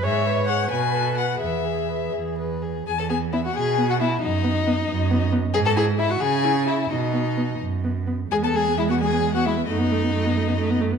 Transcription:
<<
  \new Staff \with { instrumentName = "Violin" } { \time 6/8 \key e \major \tempo 4. = 88 e''4 fis''8 gis''4 fis''8 | e''4. r4. | gis''16 a''16 gis''8 e''16 fis''16 gis''8. fis''16 e''8 | dis''2~ dis''8 r8 |
gis''16 a''16 gis''8 e''16 fis''16 gis''4 e''8 | dis''4. r4. | gis''16 a''16 gis''8 e''16 fis''16 gis''8. fis''16 e''8 | dis''2~ dis''8 r8 | }
  \new Staff \with { instrumentName = "Violin" } { \time 6/8 \key e \major gis'8 b'8 gis'8 b'8 a'8 b'8 | b'8 gis'8 b'8 gis'8 b'8 gis'8 | gis'16 a'16 gis'8 e'16 fis'16 gis'8. fis'16 e'8 | dis'2~ dis'8 r8 |
gis'16 a'16 gis'8 e'16 fis'16 gis'4 e'8 | dis'4. r4. | gis'16 a'16 gis'8 e'16 fis'16 gis'8. fis'16 e'8 | dis'2~ dis'8 r8 | }
  \new Staff \with { instrumentName = "Viola" } { \time 6/8 \key e \major cis''4. b'4. | gis'2~ gis'16 r8. | r8 b8 b8 r8 b8 b8 | r8 b8 b8 r8 b8 b8 |
r8 e'8 e'8 r8 e'8 e'8 | r8 b8 b8 r8 b8 b8 | gis16 b16 gis16 b16 gis16 b16 gis16 b16 gis16 b16 gis16 b16 | a16 b16 a16 b16 a16 b16 a16 b16 a16 b16 a16 b16 | }
  \new Staff \with { instrumentName = "Cello" } { \clef bass \time 6/8 \key e \major gis,4. b,4. | e,4. e,4. | e,4. b,4. | fis,4. fis,4. |
gis,4. cis4. | b,4. fis,4. | e,2. | fis,2. | }
>>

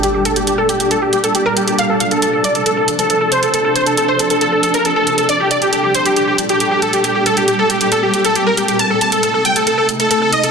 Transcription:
<<
  \new Staff \with { instrumentName = "Supersaw synth" } { \time 4/4 \key g \minor \tempo 4 = 137 g'16 g'16 a'16 g'16 g'16 a'16 g'16 g'16 a'16 g'16 g'16 a'16 g'16 bes'16 g'16 g'16 | f''16 a'16 f''16 a'16 a'16 a'16 d''16 a'16 a'16 a'16 r16 a'16 a'16 a'16 c''16 a'16 | a'16 a'16 c''16 a'16 a'16 c''16 a'16 a'16 a'16 a'16 a'16 bes'16 a'16 a'16 a'16 a'16 | d''16 g'16 d''16 g'16 g'16 g'16 c''16 g'16 g'16 g'16 r16 g'16 g'16 g'16 a'16 g'16 |
g'16 g'16 a'16 g'16 g'16 a'16 g'16 g'16 a'16 g'16 g'16 a'16 g'16 bes'16 g'16 g'16 | a''16 a'16 a''16 a'16 a'16 a'16 g''16 a'16 a'16 a'16 r16 a'16 a'16 a'16 ees''16 a'16 | }
  \new Staff \with { instrumentName = "Synth pluck" } { \time 4/4 \key g \minor g'16 g'16 a'16 g'16 g'16 a'16 g'16 g'16 a'16 g'16 g'16 a'16 g'16 bes'16 g'16 g'16 | f''16 a'16 f''16 a'16 a'16 a'16 d''16 a'16 a'16 a'16 r16 a'16 a'16 a'16 c''16 a'16 | a'16 a'16 c''16 a'16 a'16 c''16 a'16 a'16 a'16 a'16 a'16 bes'16 a'16 a'16 a'16 a'16 | d''16 g'16 d''16 g'16 g'16 g'16 c''16 g'16 g'16 g'16 r16 g'16 g'16 g'16 a'16 g'16 |
g'16 g'16 a'16 g'16 g'16 a'16 g'16 g'16 a'16 g'16 g'16 a'16 g'16 bes'16 g'16 g'16 | a''16 a'16 a''16 a'16 a'16 a'16 g''16 a'16 a'16 a'16 r16 a'16 a'16 a'16 ees''16 a'16 | }
  \new DrumStaff \with { instrumentName = "Drums" } \drummode { \time 4/4 hh8 hh16 hh16 hh8 hh16 hh16 hh8 hh16 hh16 hh8 hh16 hh16 | hh8 hh16 hh16 hh8 hh16 hh16 hh8 hh16 hh16 hh8 hh16 hh16 | hh8 hh16 hh16 hh8 hh16 hh16 hh8 hh16 hh16 hh8 hh16 hh16 | hh8 hh16 hh16 hh8 hh16 hh16 hh8 hh16 hh16 hh8 hh16 hh16 |
hh8 hh16 hh16 hh8 hh16 hh16 hh8 hh16 hh16 hh8 hh16 hh16 | hh8 hh16 hh16 hh8 hh16 hh16 hh8 hh16 hh16 hh8 hh16 hh16 | }
>>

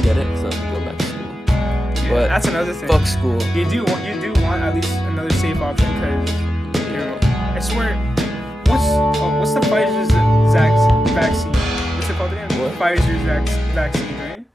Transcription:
<<
  \new Staff \with { instrumentName = "Twelve-string acoustic guitar" } { \time 3/4 \key e \mixolydian \tempo 4 = 125 <e, b, e gis b gis'>4 <e gis b gis'>8 <e gis b gis'>8 <e gis b gis'>4 | <e, b, e gis b gis'>4 <e gis b gis'>8 <e gis b gis'>8 <e gis b gis'>4 | <fis b e' fis'>4 <fis b e' fis'>8 <b e' fis'>8 <fis b e' fis'>8 <b e' fis'>8 | <fis b e' fis'>4 <fis b e' fis'>4 <fis b e' fis'>8 <b e' fis'>8 |
<e, b, e gis b gis'>4 <e gis b gis'>4 <e gis b gis'>8 <e gis b gis'>8 | <e, b, e gis b gis'>4 <e gis b gis'>4 <e gis b gis'>4 | <d a d' fis'>4 <d a d' fis'>4 <d a d' fis'>8 <a d' fis'>8 | <d a d' fis'>4 <d a d' fis'>4 <d a d' fis'>8 <a d' fis'>8 |
<e, b, e gis b gis'>4 <e gis b gis'>4 <e gis b gis'>8 <e gis b gis'>8 | <e, b, e gis b gis'>4 <e gis b gis'>8 <e gis b gis'>8 <e gis b gis'>8 <e gis b gis'>8 | }
  \new Staff \with { instrumentName = "Upright bass" } { \clef bass \time 3/4 \key e \mixolydian e,2 r4 | b,,2 r4 | fis,2 r4 | fis,2 fis,8 e,8 |
e,2 r4 | b,,2 r4 | d,2 r4 | a,,2 fis,8 e,8 |
e,2 r4 | b,,2 r4 | }
  \new DrumStaff \with { instrumentName = "Drums" } \drummode { \time 3/4 <hh bd>4 hh4 <hh sn>4 | <hh bd>4 hh4 <hh sn>4 | <hh bd>4 hh4 <hh sn>4 | <hh bd>4 hh4 <hh sn>4 |
<hh bd>4 hh4 <hh sn>4 | <hh bd>4 hh4 <hh sn>4 | <hh bd>4 hh4 <hh sn>4 | <hh bd>4 \tuplet 3/2 { tommh8 r8 bd8 sn8 sn8 r8 } |
<cymc bd>8 cymr8 cymr4 <cymr sn>4 | <bd cymr>4 cymr4 <cymr sn>4 | }
>>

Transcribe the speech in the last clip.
get it because not me go back to school. yeah. but that's another thing. Fuck school. You do want you do want at least another safe option because Yeah. you know I swear, what's oh what's the Pfizer's Zax vaccine? What's it called again? What? Pfizer's vac- vaccine, right?